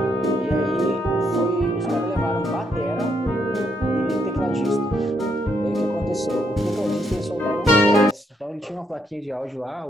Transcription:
Already playing: tuba C2, woodwind section D#4
0.22 french horn section G#3 C4 D#4, euphonium F4, trumpet section D#5, snare
0.49 tuba C2, euphonium D#4, concert bass drum
0.78 french horn section G#3 C4 D#4, euphonium F4, trumpet section D#5, snare
1.05 tuba A#1, euphonium G4, concert bass drum
1.32 french horn section A#3 C#4 D#4, euphonium F4, trumpet section D#5, snare
1.60 tuba A#1, woodwind section G4, concert bass drum
1.87 french horn section A#3 C#4 D#4, euphonium D#4, woodwind section G#4, trumpet section D#5, snare
2.15 tuba A#1, euphonium C#4, woodwind section A#4, concert bass drum
2.43 french horn section A#3 C#4 D#4, woodwind section G4, trumpet section D#5, snare
2.71 tuba A#1, woodwind section F4, concert bass drum
2.97 french horn section A#3 C#4 D#4, euphonium C4, trumpet section D#5, snare
3.25 tuba C2, euphonium A#3, woodwind section D#4, concert bass drum
3.53 euphonium G#3, french horn section G#3 C4 D#4, trumpet section D#5, snare
3.80 tuba C2, euphonium C4, concert bass drum
4.07 french horn section G#3 C4 D#4, euphonium D#4, trumpet section D#5, snare
4.36 tuba C#2, euphonium C#4, woodwind section A#4, concert bass drum
4.63 french horn section G#3 F4 G#4, woodwind section G#4, trumpet section F5, snare
4.90 tuba D#2, euphonium A#3, woodwind section G4, concert bass drum
5.18 french horn section G3 A#3 D#4, woodwind section A#4, trumpet section D#5, snare
5.46 tuba G#2, euphonium G#3, woodwind section C5, concert bass drum
5.73 french horn section G#3 C4 D#4, trumpet section D#5, snare
6.01 tuba D#2, concert bass drum
6.29 french horn section G#3 C4 D#4, trumpet section D#5, snare
6.56 tuba G#2, concert bass drum, snare
6.84 french horn section G#3 C4 D#4, trumpet section D#5
7.11 tuba D#2, concert bass drum, snare
7.38 french horn section G#3 C4 D#4, woodwind section D#4, trumpet section C5 D#5, piccolo C6
7.66 tuba G#2, woodwind section C#4, trumpet section A#4, piccolo A#5, concert bass drum, snare, crash
7.93 french horn section G#3 C4 D#4, woodwind section C4, trumpet section G#4, piccolo G#5, snare
8.08 snare

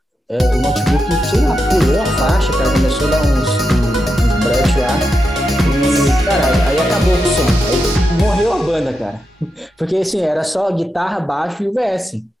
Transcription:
0.40 supersaw synth G#3 D#4 F#4 B4, synth pluck F#4, analog synth lead F#5, synth texture F6, kick, closed hi-hat, tambourine, riser
0.52 analog synth bass G#1, synth pluck G#4, closed hi-hat, tambourine
0.64 analog synth bass G#1, synth pluck B4, open hi-hat
0.76 analog synth bass G#2, synth pluck D#5, closed hi-hat, tambourine
0.87 synth pluck F#4, analog synth lead G#5, kick, snare, closed hi-hat, tambourine
0.99 synth pluck G#4, closed hi-hat, tambourine
1.11 analog synth bass G#1, synth pluck B4, open hi-hat
1.23 analog synth bass G#1, synth pluck D#5, closed hi-hat, tambourine
1.34 synth pluck F#4, analog synth lead F#5, kick, closed hi-hat, tambourine
1.47 analog synth bass G#1, synth pluck G#4, tambourine
1.58 analog synth bass G#1, synth pluck B4, open hi-hat
1.70 analog synth bass G#1, synth pluck D#5, closed hi-hat, tambourine
1.81 synth pluck F#4, analog synth lead D#5, kick, snare, closed hi-hat, tambourine
1.94 synth pluck G#4, closed hi-hat, tambourine
2.05 analog synth bass G#1, synth pluck B4, open hi-hat
2.17 analog synth bass G#1, synth pluck D#5, closed hi-hat, tambourine
2.29 synth pluck F#4, analog synth lead B4, kick, closed hi-hat, tambourine
2.41 analog synth bass G#1, synth pluck G#4, closed hi-hat, tambourine
2.52 analog synth bass G#1, synth pluck B4, analog synth lead C#5, open hi-hat
2.65 analog synth bass G#1, synth pluck D#5, closed hi-hat, tambourine
2.76 synth pluck F#4, kick, snare, closed hi-hat, tambourine
2.88 synth pluck G#4, closed hi-hat, tambourine
3.00 analog synth bass G#1, synth pluck B4, analog synth lead D#5, open hi-hat
3.12 analog synth bass G#1, synth pluck D#5, closed hi-hat, tambourine
3.23 synth pluck F#4, kick, closed hi-hat, tambourine
3.35 analog synth bass G#1, synth pluck G#4, tambourine
3.47 analog synth bass G#2, synth pluck B4, open hi-hat
3.59 analog synth bass G#1, synth pluck D#5, closed hi-hat, tambourine
3.70 synth pluck F#4, kick, snare, closed hi-hat, tambourine
3.83 synth pluck G#4, closed hi-hat, tambourine
3.94 analog synth bass G#1, synth pluck B4, open hi-hat
4.07 analog synth bass F#1, synth pluck D#5, closed hi-hat, tambourine
4.18 supersaw synth D#4 F4 C#5, synth pluck F4, analog synth lead F5, kick, closed hi-hat, tambourine
4.30 analog synth bass C#2, synth pluck G#4, closed hi-hat, tambourine
4.41 analog synth bass C#2, synth pluck C#5, open hi-hat
4.53 analog synth bass G#1, synth pluck D#5, closed hi-hat, tambourine
4.65 synth pluck F4, analog synth lead G#5, kick, snare, closed hi-hat, tambourine
4.77 synth pluck G#4, closed hi-hat, tambourine
4.89 analog synth bass C#2, synth pluck C#5, open hi-hat
5.01 analog synth bass C#2, synth pluck D#5, closed hi-hat, tambourine
5.12 synth pluck F4, analog synth lead F5, kick, closed hi-hat, tambourine
5.25 analog synth bass C#2, synth pluck G#4, tambourine
5.36 analog synth bass C#2, synth pluck C#5, open hi-hat
5.48 analog synth bass C#2, synth pluck D#5, closed hi-hat, tambourine
5.59 synth pluck F4, analog synth lead C#5, kick, snare, closed hi-hat, tambourine
5.71 synth pluck G#4, closed hi-hat, tambourine
5.83 analog synth bass C#2, synth pluck C#5, open hi-hat
5.96 analog synth bass C#2, synth pluck D#5, closed hi-hat, tambourine
6.07 synth pluck F4, supersaw synth F#4 A#4 B4, analog synth lead F#5, kick, closed hi-hat, tambourine
6.19 analog synth bass B1, synth pluck G#4, closed hi-hat, tambourine
6.30 analog synth bass B1, synth pluck C#5, analog synth lead F5, open hi-hat
6.43 analog synth bass B1, synth pluck D#5, closed hi-hat, tambourine
6.54 synth pluck F4, kick, snare, closed hi-hat, tambourine
6.66 synth pluck G#4, closed hi-hat, tambourine
6.78 analog synth bass B1, synth pluck C#5, analog synth lead D#5, open hi-hat
6.90 analog synth bass B1, synth pluck D#5, closed hi-hat, tambourine
7.01 synth pluck F4, kick, closed hi-hat, tambourine
7.13 analog synth bass B1, synth pluck G#4, tambourine
7.25 analog synth bass F#1, synth pluck F4, open hi-hat
7.37 analog synth bass B1, synth pluck G#4, closed hi-hat, tambourine
7.48 synth pluck F4, kick, snare, closed hi-hat, tambourine
7.61 synth pluck G#4, closed hi-hat, tambourine
7.72 analog synth bass F#1, synth pluck F4, open hi-hat
7.84 analog synth bass F#1, synth pluck G#4, closed hi-hat, tambourine
7.96 analog synth bass G#1, synth pluck F#4, analog synth lead G#5, kick, snare, impact
8.20 analog synth bass G#1, synth pluck F#4, analog synth lead G#5, kick, crash

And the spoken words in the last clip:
é, o notebook, sei lá, pulou a faixa, cara, começou a dar uns, um, uns bretes lá. Putz. E, cara, aí acabou com o som. Aí morreu a banda, cara. Porque, assim, era só guitarra, baixo e o VS.